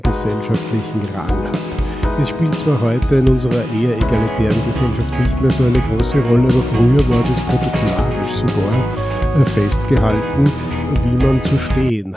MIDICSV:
0, 0, Header, 1, 8, 480
1, 0, Start_track
1, 0, Key_signature, 5, "minor"
1, 0, Tempo, 495868
1, 46, Time_signature, 4, 2, 24, 8
1, 11516, End_track
2, 0, Start_track
2, 0, Title_t, "Ambient pad"
2, 0, Program_c, 0, 92
2, 55, Note_on_c, 0, 59, 72
2, 55, Note_on_c, 0, 87, 78
2, 56, Note_on_c, 0, 80, 67
2, 58, Note_on_c, 0, 78, 66
2, 1952, Note_off_c, 0, 80, 0
2, 1953, Note_off_c, 0, 78, 0
2, 1967, Note_on_c, 0, 75, 63
2, 1968, Note_on_c, 0, 80, 67
2, 3853, Note_off_c, 0, 87, 0
2, 3868, Note_off_c, 0, 75, 0
2, 3893, Note_on_c, 0, 76, 66
2, 3895, Note_on_c, 0, 85, 82
2, 5769, Note_off_c, 0, 80, 0
2, 5791, Note_off_c, 0, 76, 0
2, 5792, Note_off_c, 0, 85, 0
2, 5806, Note_on_c, 0, 78, 64
2, 5807, Note_on_c, 0, 82, 69
2, 5807, Note_on_c, 0, 87, 82
2, 7692, Note_off_c, 0, 59, 0
2, 7707, Note_off_c, 0, 78, 0
2, 7708, Note_off_c, 0, 82, 0
2, 7708, Note_off_c, 0, 87, 0
2, 7727, Note_on_c, 0, 78, 68
2, 7729, Note_on_c, 0, 87, 78
2, 7730, Note_on_c, 0, 80, 64
2, 7731, Note_on_c, 0, 59, 72
2, 9628, Note_off_c, 0, 78, 0
2, 9645, Note_on_c, 0, 75, 67
2, 11516, Note_off_c, 0, 59, 0
2, 11516, Note_off_c, 0, 75, 0
2, 11516, Note_off_c, 0, 80, 0
2, 11516, Note_off_c, 0, 87, 0
2, 11516, End_track
3, 0, Start_track
3, 0, Title_t, "Flugelhorn"
3, 0, Program_c, 1, 56
3, 7724, Note_on_c, 1, 68, 87
3, 8437, Note_on_c, 1, 71, 86
3, 8452, Note_off_c, 1, 68, 0
3, 8676, Note_off_c, 1, 71, 0
3, 8682, Note_on_c, 1, 73, 105
3, 9403, Note_on_c, 1, 71, 91
3, 9417, Note_off_c, 1, 73, 0
3, 10845, Note_off_c, 1, 71, 0
3, 11516, End_track
4, 0, Start_track
4, 0, Title_t, "Grand piano"
4, 0, Program_c, 2, 0
4, 39, Note_on_c, 2, 56, 64
4, 47, Note_on_c, 2, 63, 56
4, 56, Note_on_c, 2, 66, 59
4, 61, Note_on_c, 2, 71, 69
4, 221, Control_c, 2, 64, 127
4, 1219, Note_off_c, 2, 56, 0
4, 1223, Note_off_c, 2, 63, 0
4, 1227, Note_off_c, 2, 66, 0
4, 1230, Note_off_c, 2, 71, 0
4, 1247, Note_on_c, 2, 56, 46
4, 1251, Note_on_c, 2, 63, 43
4, 1257, Note_on_c, 2, 66, 44
4, 1257, Note_on_c, 2, 71, 51
4, 1945, Note_off_c, 2, 56, 0
4, 1953, Note_off_c, 2, 63, 0
4, 1959, Note_on_c, 2, 56, 62
4, 1967, Note_off_c, 2, 71, 0
4, 1968, Note_on_c, 2, 63, 60
4, 1972, Note_off_c, 2, 66, 0
4, 1977, Note_on_c, 2, 64, 61
4, 1979, Control_c, 2, 64, 0
4, 1981, Note_on_c, 2, 71, 77
4, 2145, Control_c, 2, 64, 127
4, 3845, Note_off_c, 2, 56, 0
4, 3849, Note_off_c, 2, 63, 0
4, 3854, Note_off_c, 2, 64, 0
4, 3856, Note_off_c, 2, 71, 0
4, 3871, Note_on_c, 2, 56, 67
4, 3878, Note_on_c, 2, 61, 62
4, 3890, Note_on_c, 2, 64, 63
4, 3894, Note_on_c, 2, 71, 73
4, 3900, Control_c, 2, 64, 0
4, 4061, Control_c, 2, 64, 127
4, 5760, Note_off_c, 2, 56, 0
4, 5764, Note_off_c, 2, 61, 0
4, 5770, Note_off_c, 2, 64, 0
4, 5772, Note_off_c, 2, 71, 0
4, 5796, Note_on_c, 2, 54, 71
4, 5800, Note_on_c, 2, 59, 62
4, 5809, Note_on_c, 2, 63, 60
4, 5816, Note_on_c, 2, 70, 73
4, 5819, Control_c, 2, 64, 0
4, 5975, Control_c, 2, 64, 127
4, 6987, Note_off_c, 2, 70, 0
4, 7004, Note_on_c, 2, 80, 58
4, 7212, Note_off_c, 2, 54, 0
4, 7215, Note_off_c, 2, 59, 0
4, 7219, Note_off_c, 2, 63, 0
4, 7233, Note_off_c, 2, 80, 0
4, 7244, Note_on_c, 2, 78, 60
4, 7252, Note_on_c, 2, 75, 52
4, 7473, Note_off_c, 2, 75, 0
4, 7473, Note_off_c, 2, 78, 0
4, 7488, Note_on_c, 2, 75, 61
4, 7492, Note_on_c, 2, 71, 49
4, 7713, Note_on_c, 2, 54, 59
4, 7721, Note_on_c, 2, 59, 53
4, 7729, Note_on_c, 2, 63, 57
4, 7736, Note_on_c, 2, 68, 66
4, 7739, Control_c, 2, 64, 0
4, 7921, Control_c, 2, 64, 127
4, 7943, Note_off_c, 2, 75, 0
4, 7946, Note_off_c, 2, 71, 0
4, 9602, Note_off_c, 2, 54, 0
4, 9606, Note_off_c, 2, 59, 0
4, 9610, Note_off_c, 2, 63, 0
4, 9613, Note_off_c, 2, 68, 0
4, 9635, Note_on_c, 2, 52, 58
4, 9642, Note_on_c, 2, 59, 54
4, 9648, Note_on_c, 2, 63, 54
4, 9657, Note_on_c, 2, 68, 67
4, 9661, Control_c, 2, 64, 0
4, 9829, Control_c, 2, 64, 127
4, 11516, Note_off_c, 2, 52, 0
4, 11516, Note_off_c, 2, 59, 0
4, 11516, Note_off_c, 2, 63, 0
4, 11516, Note_off_c, 2, 68, 0
4, 11516, End_track
5, 0, Start_track
5, 0, Title_t, "Clean electric guitar"
5, 0, Program_c, 3, 27
5, 4004, Note_on_c, 3, 68, 69
5, 4009, Note_on_c, 3, 61, 71
5, 4013, Note_on_c, 3, 59, 58
5, 4016, Note_on_c, 3, 52, 56
5, 4111, Note_off_c, 3, 52, 0
5, 4117, Note_off_c, 3, 59, 0
5, 4120, Note_off_c, 3, 61, 0
5, 4122, Note_on_c, 3, 52, 62
5, 4124, Note_off_c, 3, 68, 0
5, 4128, Note_on_c, 3, 59, 59
5, 4131, Note_on_c, 3, 61, 68
5, 4136, Note_on_c, 3, 68, 61
5, 4233, Note_off_c, 3, 68, 0
5, 4237, Note_off_c, 3, 61, 0
5, 4242, Note_off_c, 3, 59, 0
5, 4268, Note_off_c, 3, 52, 0
5, 4602, Note_on_c, 3, 52, 73
5, 4609, Note_on_c, 3, 59, 78
5, 4610, Note_on_c, 3, 61, 80
5, 4614, Note_on_c, 3, 68, 92
5, 4709, Note_off_c, 3, 68, 0
5, 4714, Note_off_c, 3, 61, 0
5, 4718, Note_off_c, 3, 59, 0
5, 4789, Note_off_c, 3, 52, 0
5, 4960, Note_on_c, 3, 68, 72
5, 4964, Note_on_c, 3, 61, 73
5, 4971, Note_on_c, 3, 59, 69
5, 4972, Note_on_c, 3, 52, 57
5, 5070, Note_off_c, 3, 52, 0
5, 5074, Note_off_c, 3, 59, 0
5, 5077, Note_off_c, 3, 61, 0
5, 5077, Note_off_c, 3, 68, 0
5, 5563, Note_on_c, 3, 52, 66
5, 5569, Note_on_c, 3, 59, 76
5, 5571, Note_on_c, 3, 61, 72
5, 5577, Note_on_c, 3, 68, 74
5, 5672, Note_off_c, 3, 68, 0
5, 5677, Note_off_c, 3, 61, 0
5, 5680, Note_off_c, 3, 59, 0
5, 5749, Note_off_c, 3, 52, 0
5, 5920, Note_on_c, 3, 66, 71
5, 5925, Note_on_c, 3, 63, 64
5, 5929, Note_on_c, 3, 58, 66
5, 5934, Note_on_c, 3, 54, 54
5, 6030, Note_off_c, 3, 54, 0
5, 6033, Note_off_c, 3, 58, 0
5, 6039, Note_off_c, 3, 63, 0
5, 6040, Note_off_c, 3, 66, 0
5, 6042, Note_on_c, 3, 54, 55
5, 6045, Note_on_c, 3, 58, 58
5, 6050, Note_on_c, 3, 63, 61
5, 6052, Note_on_c, 3, 66, 60
5, 6154, Note_off_c, 3, 66, 0
5, 6156, Note_off_c, 3, 63, 0
5, 6162, Note_off_c, 3, 58, 0
5, 6188, Note_off_c, 3, 54, 0
5, 6523, Note_on_c, 3, 54, 72
5, 6527, Note_on_c, 3, 58, 82
5, 6531, Note_on_c, 3, 63, 91
5, 6534, Note_on_c, 3, 66, 85
5, 6632, Note_off_c, 3, 66, 0
5, 6636, Note_off_c, 3, 63, 0
5, 6642, Note_off_c, 3, 58, 0
5, 6709, Note_off_c, 3, 54, 0
5, 6886, Note_on_c, 3, 66, 75
5, 6891, Note_on_c, 3, 63, 76
5, 6896, Note_on_c, 3, 58, 66
5, 6900, Note_on_c, 3, 54, 70
5, 6999, Note_off_c, 3, 54, 0
5, 7003, Note_off_c, 3, 58, 0
5, 7006, Note_off_c, 3, 63, 0
5, 7007, Note_off_c, 3, 66, 0
5, 7488, Note_on_c, 3, 54, 78
5, 7493, Note_on_c, 3, 58, 78
5, 7494, Note_on_c, 3, 63, 78
5, 7497, Note_on_c, 3, 66, 86
5, 7601, Note_off_c, 3, 66, 0
5, 7604, Note_off_c, 3, 63, 0
5, 7607, Note_off_c, 3, 58, 0
5, 7671, Note_off_c, 3, 54, 0
5, 7850, Note_on_c, 3, 68, 74
5, 7855, Note_on_c, 3, 63, 67
5, 7860, Note_on_c, 3, 59, 66
5, 7861, Note_on_c, 3, 54, 58
5, 7957, Note_off_c, 3, 54, 0
5, 7962, Note_off_c, 3, 59, 0
5, 7966, Note_off_c, 3, 63, 0
5, 7968, Note_on_c, 3, 54, 61
5, 7970, Note_off_c, 3, 68, 0
5, 7974, Note_on_c, 3, 59, 61
5, 7978, Note_on_c, 3, 63, 66
5, 7982, Note_on_c, 3, 68, 73
5, 8076, Note_off_c, 3, 68, 0
5, 8080, Note_off_c, 3, 63, 0
5, 8084, Note_off_c, 3, 59, 0
5, 8112, Note_off_c, 3, 54, 0
5, 8445, Note_on_c, 3, 54, 70
5, 8450, Note_on_c, 3, 59, 68
5, 8453, Note_on_c, 3, 63, 74
5, 8458, Note_on_c, 3, 68, 78
5, 8561, Note_off_c, 3, 68, 0
5, 8567, Note_off_c, 3, 63, 0
5, 8571, Note_off_c, 3, 59, 0
5, 8630, Note_off_c, 3, 54, 0
5, 8813, Note_on_c, 3, 68, 64
5, 8817, Note_on_c, 3, 63, 67
5, 8823, Note_on_c, 3, 59, 63
5, 8826, Note_on_c, 3, 54, 59
5, 8921, Note_off_c, 3, 54, 0
5, 8927, Note_off_c, 3, 59, 0
5, 8930, Note_off_c, 3, 63, 0
5, 8932, Note_off_c, 3, 68, 0
5, 9772, Note_on_c, 3, 68, 70
5, 9774, Note_on_c, 3, 63, 65
5, 9778, Note_on_c, 3, 59, 60
5, 9783, Note_on_c, 3, 56, 58
5, 9879, Note_off_c, 3, 56, 0
5, 9882, Note_off_c, 3, 59, 0
5, 9887, Note_off_c, 3, 63, 0
5, 9891, Note_on_c, 3, 56, 58
5, 9892, Note_off_c, 3, 68, 0
5, 9894, Note_on_c, 3, 59, 60
5, 9899, Note_on_c, 3, 63, 60
5, 9904, Note_on_c, 3, 68, 65
5, 10002, Note_off_c, 3, 68, 0
5, 10009, Note_off_c, 3, 63, 0
5, 10010, Note_off_c, 3, 59, 0
5, 10033, Note_off_c, 3, 56, 0
5, 10368, Note_on_c, 3, 56, 68
5, 10371, Note_on_c, 3, 59, 79
5, 10377, Note_on_c, 3, 63, 80
5, 10380, Note_on_c, 3, 68, 86
5, 10475, Note_off_c, 3, 68, 0
5, 10480, Note_off_c, 3, 63, 0
5, 10483, Note_off_c, 3, 59, 0
5, 10551, Note_off_c, 3, 56, 0
5, 10841, Note_on_c, 3, 56, 79
5, 10847, Note_on_c, 3, 59, 87
5, 10850, Note_on_c, 3, 63, 87
5, 10855, Note_on_c, 3, 68, 93
5, 10951, Note_off_c, 3, 68, 0
5, 10957, Note_off_c, 3, 63, 0
5, 10960, Note_off_c, 3, 59, 0
5, 10963, Note_off_c, 3, 56, 0
5, 10963, Note_on_c, 3, 68, 54
5, 10969, Note_on_c, 3, 63, 51
5, 10972, Note_on_c, 3, 59, 46
5, 10975, Note_on_c, 3, 56, 49
5, 11109, Note_off_c, 3, 68, 0
5, 11112, Note_off_c, 3, 63, 0
5, 11113, Note_off_c, 3, 59, 0
5, 11115, Note_off_c, 3, 56, 0
5, 11319, Note_on_c, 3, 56, 85
5, 11327, Note_on_c, 3, 59, 78
5, 11329, Note_on_c, 3, 63, 88
5, 11334, Note_on_c, 3, 68, 86
5, 11429, Note_off_c, 3, 68, 0
5, 11436, Note_off_c, 3, 63, 0
5, 11440, Note_off_c, 3, 59, 0
5, 11507, Note_off_c, 3, 56, 0
5, 11516, End_track
6, 0, Start_track
6, 0, Title_t, "Picked electric bass"
6, 0, Program_c, 4, 34
6, 3884, Note_on_c, 4, 37, 96
6, 4058, Note_off_c, 4, 37, 0
6, 4244, Note_on_c, 4, 37, 82
6, 4332, Note_off_c, 4, 37, 0
6, 4363, Note_on_c, 4, 37, 87
6, 4537, Note_off_c, 4, 37, 0
6, 4603, Note_on_c, 4, 37, 78
6, 4777, Note_off_c, 4, 37, 0
6, 4842, Note_on_c, 4, 37, 91
6, 5016, Note_off_c, 4, 37, 0
6, 5082, Note_on_c, 4, 37, 90
6, 5257, Note_off_c, 4, 37, 0
6, 5320, Note_on_c, 4, 37, 91
6, 5496, Note_off_c, 4, 37, 0
6, 5564, Note_on_c, 4, 37, 78
6, 5802, Note_off_c, 4, 37, 0
6, 5802, Note_on_c, 4, 35, 92
6, 5977, Note_off_c, 4, 35, 0
6, 6165, Note_on_c, 4, 35, 84
6, 6252, Note_off_c, 4, 35, 0
6, 6288, Note_on_c, 4, 35, 100
6, 6460, Note_off_c, 4, 35, 0
6, 6530, Note_on_c, 4, 35, 91
6, 6702, Note_off_c, 4, 35, 0
6, 6764, Note_on_c, 4, 35, 85
6, 6938, Note_off_c, 4, 35, 0
6, 7013, Note_on_c, 4, 35, 78
6, 7184, Note_off_c, 4, 35, 0
6, 7248, Note_on_c, 4, 35, 92
6, 7420, Note_off_c, 4, 35, 0
6, 7490, Note_on_c, 4, 35, 79
6, 7662, Note_off_c, 4, 35, 0
6, 7728, Note_on_c, 4, 32, 94
6, 7900, Note_off_c, 4, 32, 0
6, 8092, Note_on_c, 4, 32, 83
6, 8176, Note_off_c, 4, 32, 0
6, 8211, Note_on_c, 4, 32, 95
6, 8382, Note_off_c, 4, 32, 0
6, 8447, Note_on_c, 4, 32, 82
6, 8620, Note_off_c, 4, 32, 0
6, 8690, Note_on_c, 4, 32, 88
6, 8862, Note_off_c, 4, 32, 0
6, 8926, Note_on_c, 4, 32, 85
6, 9099, Note_off_c, 4, 32, 0
6, 9172, Note_on_c, 4, 32, 90
6, 9343, Note_off_c, 4, 32, 0
6, 9408, Note_on_c, 4, 32, 87
6, 9580, Note_off_c, 4, 32, 0
6, 9648, Note_on_c, 4, 28, 88
6, 9820, Note_off_c, 4, 28, 0
6, 10006, Note_on_c, 4, 28, 84
6, 10093, Note_off_c, 4, 28, 0
6, 10130, Note_on_c, 4, 28, 94
6, 10302, Note_off_c, 4, 28, 0
6, 10369, Note_on_c, 4, 28, 86
6, 10541, Note_off_c, 4, 28, 0
6, 10605, Note_on_c, 4, 28, 96
6, 10779, Note_off_c, 4, 28, 0
6, 10846, Note_on_c, 4, 28, 86
6, 11019, Note_off_c, 4, 28, 0
6, 11088, Note_on_c, 4, 28, 90
6, 11260, Note_off_c, 4, 28, 0
6, 11328, Note_on_c, 4, 28, 80
6, 11501, Note_off_c, 4, 28, 0
6, 11516, End_track
7, 0, Start_track
7, 0, Title_t, "Muted clean electric guitar strokes"
7, 3887, Note_on_c, 9, 29, 39
7, 3984, Note_off_c, 9, 29, 0
7, 4244, Note_on_c, 9, 29, 45
7, 4341, Note_off_c, 9, 29, 0
7, 4481, Note_on_c, 9, 29, 39
7, 4578, Note_off_c, 9, 29, 0
7, 4720, Note_on_c, 9, 29, 34
7, 4817, Note_off_c, 9, 29, 0
7, 4847, Note_on_c, 9, 29, 37
7, 4944, Note_off_c, 9, 29, 0
7, 5082, Note_on_c, 9, 29, 39
7, 5179, Note_off_c, 9, 29, 0
7, 5202, Note_on_c, 9, 29, 45
7, 5299, Note_off_c, 9, 29, 0
7, 5445, Note_on_c, 9, 29, 49
7, 5542, Note_off_c, 9, 29, 0
7, 5684, Note_on_c, 9, 29, 43
7, 5780, Note_off_c, 9, 29, 0
7, 5799, Note_on_c, 9, 29, 37
7, 5896, Note_off_c, 9, 29, 0
7, 6165, Note_on_c, 9, 29, 44
7, 6262, Note_off_c, 9, 29, 0
7, 6402, Note_on_c, 9, 29, 47
7, 6499, Note_off_c, 9, 29, 0
7, 6644, Note_on_c, 9, 29, 34
7, 6740, Note_off_c, 9, 29, 0
7, 6767, Note_on_c, 9, 29, 31
7, 6864, Note_off_c, 9, 29, 0
7, 7010, Note_on_c, 9, 29, 40
7, 7107, Note_off_c, 9, 29, 0
7, 7133, Note_on_c, 9, 29, 37
7, 7229, Note_off_c, 9, 29, 0
7, 7370, Note_on_c, 9, 29, 46
7, 7466, Note_off_c, 9, 29, 0
7, 7612, Note_on_c, 9, 29, 41
7, 7709, Note_off_c, 9, 29, 0
7, 7728, Note_on_c, 9, 29, 30
7, 7825, Note_off_c, 9, 29, 0
7, 8088, Note_on_c, 9, 29, 41
7, 8185, Note_off_c, 9, 29, 0
7, 8328, Note_on_c, 9, 29, 44
7, 8424, Note_off_c, 9, 29, 0
7, 8573, Note_on_c, 9, 29, 37
7, 8670, Note_off_c, 9, 29, 0
7, 8690, Note_on_c, 9, 29, 31
7, 8786, Note_off_c, 9, 29, 0
7, 8933, Note_on_c, 9, 29, 35
7, 9030, Note_off_c, 9, 29, 0
7, 9057, Note_on_c, 9, 29, 41
7, 9153, Note_off_c, 9, 29, 0
7, 9169, Note_on_c, 9, 29, 38
7, 9265, Note_off_c, 9, 29, 0
7, 9290, Note_on_c, 9, 29, 44
7, 9386, Note_off_c, 9, 29, 0
7, 9530, Note_on_c, 9, 29, 43
7, 9627, Note_off_c, 9, 29, 0
7, 9650, Note_on_c, 9, 29, 32
7, 9747, Note_off_c, 9, 29, 0
7, 10014, Note_on_c, 9, 29, 40
7, 10111, Note_off_c, 9, 29, 0
7, 10251, Note_on_c, 9, 29, 45
7, 10348, Note_off_c, 9, 29, 0
7, 10487, Note_on_c, 9, 29, 37
7, 10584, Note_off_c, 9, 29, 0
7, 10606, Note_on_c, 9, 29, 39
7, 10703, Note_off_c, 9, 29, 0
7, 10724, Note_on_c, 9, 29, 42
7, 10820, Note_off_c, 9, 29, 0
7, 11204, Note_on_c, 9, 29, 47
7, 11301, Note_off_c, 9, 29, 0
7, 11441, Note_on_c, 9, 29, 38
7, 11516, Note_off_c, 9, 29, 0
7, 11516, End_track
8, 0, Start_track
8, 0, Title_t, "Drums"
8, 45, Note_on_c, 9, 42, 81
8, 48, Note_on_c, 9, 36, 95
8, 142, Note_off_c, 9, 42, 0
8, 144, Note_off_c, 9, 36, 0
8, 286, Note_on_c, 9, 42, 64
8, 383, Note_off_c, 9, 42, 0
8, 525, Note_on_c, 9, 38, 92
8, 529, Note_on_c, 9, 42, 77
8, 622, Note_off_c, 9, 38, 0
8, 625, Note_off_c, 9, 42, 0
8, 766, Note_on_c, 9, 42, 76
8, 863, Note_off_c, 9, 42, 0
8, 1010, Note_on_c, 9, 42, 75
8, 1107, Note_off_c, 9, 42, 0
8, 1248, Note_on_c, 9, 36, 75
8, 1252, Note_on_c, 9, 42, 55
8, 1345, Note_off_c, 9, 36, 0
8, 1349, Note_off_c, 9, 42, 0
8, 1487, Note_on_c, 9, 42, 70
8, 1489, Note_on_c, 9, 38, 100
8, 1584, Note_off_c, 9, 42, 0
8, 1586, Note_off_c, 9, 38, 0
8, 1727, Note_on_c, 9, 42, 57
8, 1729, Note_on_c, 9, 36, 78
8, 1824, Note_off_c, 9, 42, 0
8, 1826, Note_off_c, 9, 36, 0
8, 1966, Note_on_c, 9, 42, 80
8, 1968, Note_on_c, 9, 36, 93
8, 2063, Note_off_c, 9, 42, 0
8, 2064, Note_off_c, 9, 36, 0
8, 2205, Note_on_c, 9, 42, 65
8, 2302, Note_off_c, 9, 42, 0
8, 2445, Note_on_c, 9, 38, 91
8, 2448, Note_on_c, 9, 42, 76
8, 2541, Note_off_c, 9, 38, 0
8, 2544, Note_off_c, 9, 42, 0
8, 2685, Note_on_c, 9, 42, 76
8, 2781, Note_off_c, 9, 42, 0
8, 2925, Note_on_c, 9, 42, 79
8, 2926, Note_on_c, 9, 36, 86
8, 3022, Note_off_c, 9, 42, 0
8, 3023, Note_off_c, 9, 36, 0
8, 3164, Note_on_c, 9, 36, 79
8, 3165, Note_on_c, 9, 42, 59
8, 3261, Note_off_c, 9, 36, 0
8, 3262, Note_off_c, 9, 42, 0
8, 3399, Note_on_c, 9, 42, 71
8, 3401, Note_on_c, 9, 38, 96
8, 3496, Note_off_c, 9, 42, 0
8, 3498, Note_off_c, 9, 38, 0
8, 3641, Note_on_c, 9, 42, 58
8, 3738, Note_off_c, 9, 42, 0
8, 3879, Note_on_c, 9, 42, 84
8, 3884, Note_on_c, 9, 36, 100
8, 3976, Note_off_c, 9, 42, 0
8, 3981, Note_off_c, 9, 36, 0
8, 4121, Note_on_c, 9, 42, 63
8, 4218, Note_off_c, 9, 42, 0
8, 4361, Note_on_c, 9, 38, 93
8, 4364, Note_on_c, 9, 42, 78
8, 4457, Note_off_c, 9, 38, 0
8, 4460, Note_off_c, 9, 42, 0
8, 4604, Note_on_c, 9, 42, 79
8, 4701, Note_off_c, 9, 42, 0
8, 4844, Note_on_c, 9, 42, 78
8, 4941, Note_off_c, 9, 42, 0
8, 5084, Note_on_c, 9, 36, 76
8, 5086, Note_on_c, 9, 42, 57
8, 5181, Note_off_c, 9, 36, 0
8, 5183, Note_off_c, 9, 42, 0
8, 5321, Note_on_c, 9, 42, 72
8, 5323, Note_on_c, 9, 38, 101
8, 5418, Note_off_c, 9, 42, 0
8, 5420, Note_off_c, 9, 38, 0
8, 5562, Note_on_c, 9, 42, 59
8, 5566, Note_on_c, 9, 36, 82
8, 5658, Note_off_c, 9, 42, 0
8, 5663, Note_off_c, 9, 36, 0
8, 5803, Note_on_c, 9, 42, 81
8, 5805, Note_on_c, 9, 36, 97
8, 5900, Note_off_c, 9, 42, 0
8, 5902, Note_off_c, 9, 36, 0
8, 6048, Note_on_c, 9, 42, 63
8, 6144, Note_off_c, 9, 42, 0
8, 6287, Note_on_c, 9, 38, 96
8, 6290, Note_on_c, 9, 42, 78
8, 6384, Note_off_c, 9, 38, 0
8, 6387, Note_off_c, 9, 42, 0
8, 6526, Note_on_c, 9, 42, 75
8, 6623, Note_off_c, 9, 42, 0
8, 6767, Note_on_c, 9, 36, 87
8, 6768, Note_on_c, 9, 38, 48
8, 6864, Note_off_c, 9, 36, 0
8, 6865, Note_off_c, 9, 38, 0
8, 6889, Note_on_c, 9, 38, 49
8, 6986, Note_off_c, 9, 38, 0
8, 7010, Note_on_c, 9, 38, 55
8, 7107, Note_off_c, 9, 38, 0
8, 7131, Note_on_c, 9, 38, 55
8, 7228, Note_off_c, 9, 38, 0
8, 7252, Note_on_c, 9, 38, 69
8, 7348, Note_off_c, 9, 38, 0
8, 7373, Note_on_c, 9, 38, 65
8, 7469, Note_off_c, 9, 38, 0
8, 7494, Note_on_c, 9, 38, 78
8, 7591, Note_off_c, 9, 38, 0
8, 7612, Note_on_c, 9, 38, 76
8, 7709, Note_off_c, 9, 38, 0
8, 7731, Note_on_c, 9, 36, 95
8, 7735, Note_on_c, 9, 42, 86
8, 7828, Note_off_c, 9, 36, 0
8, 7831, Note_off_c, 9, 42, 0
8, 7974, Note_on_c, 9, 42, 67
8, 8070, Note_off_c, 9, 42, 0
8, 8208, Note_on_c, 9, 38, 94
8, 8211, Note_on_c, 9, 42, 76
8, 8305, Note_off_c, 9, 38, 0
8, 8308, Note_off_c, 9, 42, 0
8, 8447, Note_on_c, 9, 42, 77
8, 8544, Note_off_c, 9, 42, 0
8, 8686, Note_on_c, 9, 42, 82
8, 8783, Note_off_c, 9, 42, 0
8, 8928, Note_on_c, 9, 36, 78
8, 8928, Note_on_c, 9, 42, 59
8, 9024, Note_off_c, 9, 36, 0
8, 9025, Note_off_c, 9, 42, 0
8, 9164, Note_on_c, 9, 42, 72
8, 9165, Note_on_c, 9, 38, 97
8, 9261, Note_off_c, 9, 42, 0
8, 9262, Note_off_c, 9, 38, 0
8, 9405, Note_on_c, 9, 42, 59
8, 9410, Note_on_c, 9, 36, 84
8, 9502, Note_off_c, 9, 42, 0
8, 9507, Note_off_c, 9, 36, 0
8, 9649, Note_on_c, 9, 42, 80
8, 9650, Note_on_c, 9, 36, 104
8, 9746, Note_off_c, 9, 42, 0
8, 9747, Note_off_c, 9, 36, 0
8, 9890, Note_on_c, 9, 42, 65
8, 9987, Note_off_c, 9, 42, 0
8, 10125, Note_on_c, 9, 38, 100
8, 10128, Note_on_c, 9, 42, 77
8, 10221, Note_off_c, 9, 38, 0
8, 10224, Note_off_c, 9, 42, 0
8, 10367, Note_on_c, 9, 42, 81
8, 10464, Note_off_c, 9, 42, 0
8, 10605, Note_on_c, 9, 42, 78
8, 10607, Note_on_c, 9, 36, 86
8, 10702, Note_off_c, 9, 42, 0
8, 10704, Note_off_c, 9, 36, 0
8, 10847, Note_on_c, 9, 36, 81
8, 10850, Note_on_c, 9, 42, 60
8, 10944, Note_off_c, 9, 36, 0
8, 10947, Note_off_c, 9, 42, 0
8, 10969, Note_on_c, 9, 42, 46
8, 11065, Note_off_c, 9, 42, 0
8, 11084, Note_on_c, 9, 42, 73
8, 11086, Note_on_c, 9, 38, 100
8, 11181, Note_off_c, 9, 42, 0
8, 11183, Note_off_c, 9, 38, 0
8, 11208, Note_on_c, 9, 42, 48
8, 11305, Note_off_c, 9, 42, 0
8, 11325, Note_on_c, 9, 42, 58
8, 11329, Note_on_c, 9, 36, 81
8, 11422, Note_off_c, 9, 42, 0
8, 11426, Note_off_c, 9, 36, 0
8, 11516, End_track
0, 0, End_of_file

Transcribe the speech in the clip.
gesellschaftlichen Rang hat. Das spielt zwar heute in unserer eher egalitären Gesellschaft nicht mehr so eine große Rolle, aber früher war das protokollarisch sogar äh, festgehalten, wie man zu stehen